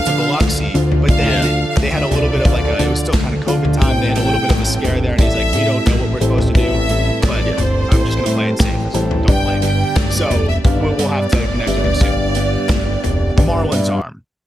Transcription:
Already playing: felt piano D3 D4 F4 A4 B4 D5, violin section F5
0.05 analog synth bass D3, steel-string acoustic guitar F3 D4 F4 A4, closed hi-hat
0.40 analog synth bass D2, kick, snare, clap, closed hi-hat
0.74 analog synth bass D2, steel-string acoustic guitar D3 F3 D4 F4 A4, felt piano D3 D4 F4 A4 C5, closed hi-hat
0.92 floor tom
1.08 analog synth bass D2, steel-string acoustic guitar F3 D4 F4 A4, felt piano D4 F4 A4 D5, violin section F5, kick, closed hi-hat
1.42 steel-string acoustic guitar D3 F3 D4 F4 A4, closed hi-hat
1.71 violin section F5
1.76 analog synth bass D2, violin section E5, kick, snare, clap, closed hi-hat
1.93 steel-string acoustic guitar D4 F4 A4
2.11 analog synth bass C2, violin section D5, closed hi-hat, floor tom
2.44 analog synth bass D2, steel-string acoustic guitar F3 D4 F4 A4, felt piano D4 F4 A4 F5, kick, closed hi-hat
2.78 analog synth bass D3, steel-string acoustic guitar F3 D4 F4 A4, closed hi-hat, floor tom
3.13 analog synth bass D2, kick, snare, clap, closed hi-hat
3.46 analog synth bass D2, steel-string acoustic guitar D3 F3 D4 F4 A4, felt piano D4 F4 A4 F5, closed hi-hat
3.65 floor tom
3.80 analog synth bass A1, felt piano A2 E4 G4 A4 B4, steel-string acoustic guitar G3 C4 E4 A4, violin section G5, kick, closed hi-hat
3.88 felt piano C5
4.15 steel-string acoustic guitar A2 E3 G3 C4 E4 A4, violin section G5, closed hi-hat
4.50 analog synth bass A1, kick, snare, clap, closed hi-hat
4.66 steel-string acoustic guitar G3 C4 E4 A4
4.84 analog synth bass G1, closed hi-hat, floor tom
5.17 analog synth bass A1, steel-string acoustic guitar G3 C4 E4 A4, felt piano E4 G4 A4 D5, violin section E5, kick, closed hi-hat
5.52 analog synth bass A2, steel-string acoustic guitar G3 C4 E4 A4, closed hi-hat
5.87 analog synth bass A1, kick, snare, clap, closed hi-hat
6.20 analog synth bass A1, steel-string acoustic guitar A2 E3 G3 C4 E4 A4, felt piano E4 G4 A4 C5, closed hi-hat
6.38 floor tom
6.54 analog synth bass A1, felt piano A2 E4 G4 A4 B4, steel-string acoustic guitar G3 C4 E4 A4, violin section E5, kick, closed hi-hat
6.89 steel-string acoustic guitar A2 E3 G3 C4 E4 A4, closed hi-hat
7.23 analog synth bass A1, violin section D5, kick, snare, clap, closed hi-hat
7.40 steel-string acoustic guitar G3 C4 E4 A4
7.57 analog synth bass G1, violin section C5, closed hi-hat, floor tom
7.91 analog synth bass A1, steel-string acoustic guitar G3 C4 E4 A4, felt piano E4 G4 A4 C5, kick, closed hi-hat
8.25 analog synth bass A2, steel-string acoustic guitar G3 C4 E4 A4, closed hi-hat
8.60 analog synth bass A1, felt piano G5, kick, snare, clap, closed hi-hat
8.93 analog synth bass A1, steel-string acoustic guitar A2 E3 G3 C4 E4 A4, felt piano E4 G4 A4 C5 A5, closed hi-hat
9.11 floor tom
9.27 analog synth bass G1, felt piano G2 D4 G4 B4 D5, steel-string acoustic guitar G3 B3 D4 G4, violin section G5, kick, closed hi-hat
9.62 steel-string acoustic guitar G2 D3 G3 B3 D4 G4, violin section G5, closed hi-hat
9.96 analog synth bass G1, violin section D5, kick, snare, clap, closed hi-hat
10.13 steel-string acoustic guitar G3 B3 D4 G4
10.30 analog synth bass F1, closed hi-hat, floor tom
10.49 violin section E5
10.64 analog synth bass G1, steel-string acoustic guitar G3 B3 D4 G4, felt piano D4 G4 B4 F5, violin section D5, kick, closed hi-hat
10.98 analog synth bass G2, steel-string acoustic guitar G3 B3 D4 G4, closed hi-hat
11.33 analog synth bass G1, kick, snare, clap, closed hi-hat
11.66 analog synth bass G1, steel-string acoustic guitar G2 D3 G3 B3 D4 G4, felt piano D4 G4 B4 E5, closed hi-hat
11.84 floor tom
12.00 analog synth bass G1, felt piano G2 D4 G4 B4 F5, steel-string acoustic guitar G3 B3 D4 G4, kick, closed hi-hat
12.35 steel-string acoustic guitar G2 D3 G3 B3 D4 G4, closed hi-hat
12.69 analog synth bass G1, kick, snare, clap, closed hi-hat
12.86 steel-string acoustic guitar G3 B3 D4 G4
13.04 analog synth bass F1, closed hi-hat, floor tom
13.36 analog synth bass G1, steel-string acoustic guitar G3 B3 D4 G4, felt piano D4 G4 B4 D5, kick, closed hi-hat
13.71 analog synth bass G2, steel-string acoustic guitar G3 B3 D4 G4, felt piano E5, closed hi-hat
13.89 felt piano F5

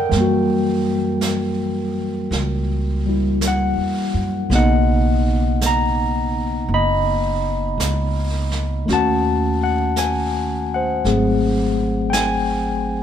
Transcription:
Already playing: tine electric piano C#3 D3 F#3 A#4 F#5 G5
0.09 upright bass F#2, tine electric piano E3 G3, brush sweep, snare
0.16 tine electric piano A#3
0.20 tine electric piano F#4
1.21 brush sweep, snare, hi-hat pedal
2.31 upright bass C#2, brush sweep, snare
3.06 tine electric piano G3 E4
3.41 brush sweep, snare, hi-hat pedal
3.48 tine electric piano F#5
3.77 upright bass E2
4.14 upright bass F#2
4.50 upright bass B1, tine electric piano C#3 A#3 B3, brush sweep, snare
4.55 tine electric piano D#4 D#5 F#5
5.61 brush sweep, snare, hi-hat pedal
5.66 tine electric piano A#5
6.68 upright bass F#1, brush sweep
6.74 tine electric piano D#5 B5
7.78 upright bass C#2, brush sweep, snare, hi-hat pedal
8.51 snare
8.85 upright bass D#2, tine electric piano D#3 A3 C#4, brush sweep, snare
8.90 tine electric piano F#4 F#5 A5
9.64 tine electric piano F#5
9.96 tine electric piano G#5, brush sweep, snare, hi-hat pedal
10.74 tine electric piano C5 F#5
11.04 upright bass G#1, tine electric piano F#3 A3 C4 G#4, brush sweep, snare
12.10 tine electric piano G5 G#5, brush sweep, snare, hi-hat pedal

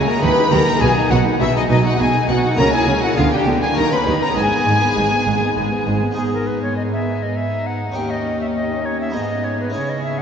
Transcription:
Already playing: harpsichord C#3 A#3 E4 G#4
0.07 viola section A#3, violin section A#4 A#5, recorder A#5
0.18 harpsichord A#3 D#4 G4, violin section B4 B5, recorder B5
0.23 double bass section D#2, harpsichord D#3, cello section D#3, viola section G4
0.37 viola section D#4
0.51 double bass section D#2, harpsichord D#3, cello section D#3, viola section G4, violin section A#4 A#5, recorder B5
0.55 recorder A#5
0.67 viola section D#4
0.76 harpsichord B3 D#4 G#4, violin section G#4
0.81 double bass section B1, harpsichord B2, cello section B2, viola section B3, recorder G#5, violin section G#5
0.96 viola section D#4
1.10 double bass section B1, harpsichord B2, cello section B2, viola section B3, violin section F#4 F#5, recorder F#5
1.25 viola section D#4
1.40 double bass section B1, harpsichord B2, cello section B2, viola section B3, violin section E4 E5, recorder E5
1.55 violin section D#4 D#5, viola section D#4, recorder D#5
1.69 double bass section B1, harpsichord B2, cello section B2, viola section B3, violin section D#4 D#5, recorder D#5
1.84 viola section D#4, violin section F#4 F#5, recorder F#5
1.98 double bass section B1, cello section B2, harpsichord B2, viola section B3, violin section G#4 G#5, recorder G#5
2.14 viola section D#4
2.28 double bass section B1, harpsichord B2, cello section B2, viola section B3, violin section F#4 F#5, recorder G5
2.33 recorder F#5
2.44 viola section D#4
2.54 harpsichord A#3 E4, violin section A#4 A#5
2.58 double bass section C#2, harpsichord C#3, cello section C#3, viola section C#4, recorder A#5
2.72 viola section E4, violin section G#4 G#5, recorder G#5
2.87 double bass section C#2, harpsichord C#3, cello section C#3, viola section C#4
3.03 viola section E4, violin section F#4 F#5, recorder F#5
3.12 harpsichord B3 D4 G#4
3.17 double bass section D2, harpsichord D3, cello section D3, viola section B3, violin section F4 F5, recorder F5
3.32 viola section D4, violin section G4 G5, recorder G5
3.46 double bass section D2, harpsichord D3, cello section D3, viola section B3
3.61 viola section D4, violin section G#4 G#5, recorder G#5
3.71 harpsichord A#3 C#4 G4
3.76 double bass section D#2, harpsichord D#3, cello section D#3, viola section D#4, violin section A#4 A#5, recorder A#5
3.91 viola section C#4, violin section B4 B5, recorder C6
3.97 recorder B5
4.06 double bass section D#2, harpsichord D#3, cello section D#3, viola section D#4
4.22 viola section C#4, violin section A#4 A#5, recorder A#5
4.30 harpsichord G#3 B3 D#4
4.34 double bass section G#1, harpsichord G#2 G#4, cello section G#2, viola section G#3, violin section G#4 G#5, recorder G#5
4.51 viola section B3
4.66 double bass section G#1, harpsichord G#2, cello section G#2, viola section G#3
4.81 viola section B3
4.96 double bass section G#1, harpsichord G#2, cello section G#2, viola section G#3
5.11 viola section B3
5.26 double bass section G#1, cello section G#2, harpsichord G#2, viola section G#3
5.42 viola section B3
5.57 double bass section G#1, harpsichord G#2, cello section G#2, viola section G#3
5.72 viola section B3
5.86 double bass section G#1, cello section G#2, harpsichord G#2, viola section G#3
6.02 viola section B3
6.11 harpsichord G#3 B3 D#4
6.16 harpsichord G#2 G#4, cello section G#2, viola section B3, violin section D#4 G#4, recorder G#4
6.34 recorder A#4
6.47 recorder B4
6.63 recorder C#5
6.77 recorder D#5
6.92 recorder E5
7.23 recorder D#5
7.36 recorder E5
7.67 recorder F#5
7.92 harpsichord C#4 D#4 G4, recorder G5
7.96 cello section D#2, harpsichord D#2, viola section C#4, violin section G4
8.10 recorder D#5
8.41 recorder E5
8.55 recorder D#5
8.85 recorder C#5
9.01 recorder E5
9.10 harpsichord B3 D#4 G#4
9.14 harpsichord G#2, cello section G#2, viola section B3, violin section G#4, recorder D#5
9.44 recorder C#5
9.60 recorder B4
9.70 harpsichord C#4 E4 G#4
9.74 cello section C#3, harpsichord C#3, viola section C#4, violin section E4, recorder C#5
9.89 recorder D#5
10.04 recorder E5
10.18 recorder F#5

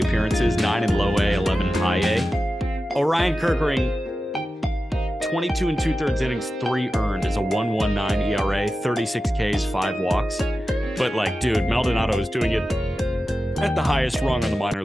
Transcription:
Already playing: fingered electric bass F2, felt piano G#3 C#4 D#4 F4 G#4, string section G#4 D#5 F5 G#5
0.02 clean electric guitar D#4, kick, closed hi-hat
0.31 felt piano G#3 C#4 D#4 F4 G#4, overdriven electric guitar D#4, clean electric guitar F4, kick, closed hi-hat
0.45 fingered electric bass F2
0.59 felt piano G#3 C#4 D#4 F4 G#4, snare, closed hi-hat
0.88 fingered electric bass F2, felt piano G#3 C#4 D#4 F4 A#4, clean electric guitar F4, kick, closed hi-hat
1.17 fingered electric bass F2, felt piano G#3 C#4 D#4 F4 G#4, overdriven electric guitar C#4, kick, closed hi-hat
1.32 snare
1.45 fingered electric bass F2, felt piano G#3 C#4 D#4 F4 G#4, clean electric guitar C5, kick, closed hi-hat
1.60 overdriven electric guitar C4
1.74 fingered electric bass F2, felt piano G#3 C#4 D#4 F4 G#4, overdriven electric guitar C#4, snare, closed hi-hat
2.02 fingered electric bass F2, felt piano G#3 C#4 D#4 F4 G#4, clean electric guitar G5, snare, open hi-hat
2.18 snare
2.32 felt piano C4 F4 G#4 C5, clean electric guitar F5, kick
2.61 felt piano C4 F4 G#4 C5, overdriven electric guitar C4, kick
2.90 felt piano C4 F4 G#4 C5, clean electric guitar F5
3.18 felt piano C4 F4 G#4 D#5, overdriven electric guitar D#4, clean electric guitar D#5, kick
3.47 felt piano C4 F4 G#4 A#4, overdriven electric guitar F4, kick
3.76 felt piano C4 F4 G#4 C5, overdriven electric guitar F4, clean electric guitar C5, kick
4.05 felt piano C4 F4 G#4 A#4
4.34 felt piano D#3 D#4 G4 A#4 C5, clean electric guitar G5
4.63 clean electric guitar F5, kick
4.92 felt piano D#4 G4 A#4 C5, overdriven electric guitar D#4, kick
5.20 felt piano D#4 G4 A#4 C5, clean electric guitar D#5
5.49 felt piano D#4 G4 A#4 D#5, clean electric guitar G5, kick
5.77 overdriven electric guitar C4, felt piano D#4 G4 A#4 C5, clean electric guitar G5, kick
6.06 felt piano D#4 G4 A#4 C5, clean electric guitar C5, kick
6.21 overdriven electric guitar A#3
6.35 overdriven electric guitar C4, felt piano D#4 G4 A#4 C5
6.64 felt piano D#4 G4 A#4 C5, clean electric guitar G5
6.94 felt piano D#3 D#4 G#4 A#4 C5, clean electric guitar F5, kick, closed hi-hat
7.22 overdriven electric guitar C4, felt piano D#4 G#4 A#4 C5, kick, closed hi-hat
7.51 felt piano D#4 G#4 A#4 D#5, clean electric guitar F5, closed hi-hat
7.80 overdriven electric guitar D#4, felt piano D#4 G#4 A#4 D#5, clean electric guitar D#5, kick, closed hi-hat
8.08 felt piano D#4 G#4 A#4 C5, overdriven electric guitar F4, kick, closed hi-hat
8.37 felt piano D#4 G#4 A#4 C5, overdriven electric guitar F4, clean electric guitar G5, kick, closed hi-hat
8.66 felt piano D#4 G#4 A#4 C5, closed hi-hat
8.95 felt piano D#4 F4 G#4 C#5, clean electric guitar F5, closed hi-hat
9.25 kick, closed hi-hat
9.53 felt piano D#4 F4 G#4 A#4, overdriven electric guitar D#4, clean electric guitar F5, kick, closed hi-hat
9.82 felt piano D#4 F4 G#4 C#5, clean electric guitar D#5, closed hi-hat
10.10 felt piano D#4 F4 G#4 C5, kick, closed hi-hat
10.39 overdriven electric guitar C#4, felt piano D#4 F4 G#4 D#5, clean electric guitar C#5, kick, closed hi-hat
10.68 felt piano D#4 F4 G#4 A#4, clean electric guitar C#5, kick, closed hi-hat
10.83 overdriven electric guitar C4
10.97 overdriven electric guitar C#4, felt piano D#4 F4 G#4 D#5, snare, closed hi-hat
11.25 felt piano D#4 F4 G#4 D#5, clean electric guitar G5, closed hi-hat, mid tom
11.41 floor tom
11.55 fingered electric bass F1, felt piano C4 F4 G#4 C5, clean electric guitar F5, kick, closed hi-hat
11.83 felt piano C4 F4 G#4 A#4, overdriven electric guitar C4, kick, closed hi-hat
11.98 fingered electric bass F1
12.12 felt piano C4 F4 G#4 C5, clean electric guitar F5, closed hi-hat
12.40 fingered electric bass F1, felt piano C4 F4 G#4 C5, overdriven electric guitar D#4, clean electric guitar D#5, kick, closed hi-hat
12.69 fingered electric bass F1, felt piano C4 F4 G#4 A#4, overdriven electric guitar F4, clean electric guitar C#5, kick, closed hi-hat
12.98 fingered electric bass F1, felt piano C4 F4 G#4 C5, overdriven electric guitar F4, clean electric guitar C5, kick, closed hi-hat
13.27 fingered electric bass F1, felt piano C4 F4 G#4 A#4, clean electric guitar C5, closed hi-hat
13.55 fingered electric bass D#2, felt piano D#3 D#4 G4 A#4 C5, clean electric guitar G5, closed hi-hat
13.85 clean electric guitar F5, kick, closed hi-hat
14.13 felt piano D#4 G4 A#4 C5, overdriven electric guitar D#4, clean electric guitar D#5, kick, closed hi-hat
14.28 fingered electric bass D#2
14.41 felt piano D#4 G4 A#4 C5, snare, closed hi-hat
14.70 felt piano D#4 G4 A#4 D#5

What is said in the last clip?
appearances, nine in low A, 11 in high A. Orion Kerkering, 22 and two thirds innings, three earned is a 119 ERA, 36 Ks, five walks. But like, dude, Maldonado is doing it at the highest rung on the minor